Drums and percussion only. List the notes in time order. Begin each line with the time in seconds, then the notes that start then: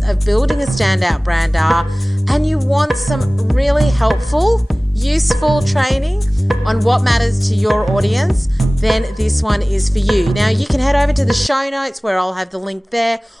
0.21 cabasa
0.38 cabasa
0.50 kick, cross-stick, cabasa
0.67 low conga
0.80 cabasa
0.98 cabasa
1.10 kick, cabasa
1.41 cabasa
1.58 cabasa
1.70 kick, cross-stick, cabasa
2.00 cabasa
2.18 cabasa
2.30 kick, cabasa
2.61 cabasa
2.78 cabasa
2.90 kick, cross-stick, cabasa
3.08 low conga
3.21 cabasa
3.38 cabasa
3.50 kick, cabasa
3.80 low conga, cabasa
3.98 cabasa
4.10 kick, cross-stick, cabasa
4.41 cabasa
4.58 cabasa
4.70 kick, cabasa
5.01 cabasa
5.18 cabasa
5.30 kick, cross-stick, cabasa
5.48 low conga
5.61 cabasa
5.78 cabasa
5.90 kick, cabasa
6.21 cabasa
6.38 cabasa
6.50 kick, cross-stick, cabasa
6.81 cabasa
6.98 cabasa
7.10 kick, cabasa
7.40 cabasa
7.58 cabasa
7.70 kick, cross-stick, cabasa
7.88 low conga
8.00 cabasa
8.18 cabasa
8.30 kick, cabasa
8.60 low conga, cabasa
8.77 cabasa
8.90 kick, cross-stick, cabasa
9.20 cabasa
9.37 cabasa
9.50 kick, cabasa
9.80 cabasa
9.97 cabasa
10.09 kick, cross-stick, cabasa
10.26 low conga
10.39 cabasa
10.57 cabasa
10.70 kick, cabasa
11.00 cabasa
11.17 cabasa
11.30 kick, cross-stick, cabasa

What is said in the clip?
of building a standout brand are, and you want some really helpful, useful training on what matters to your audience, then this one is for you. Now, you can head over to the show notes where I'll have the link there,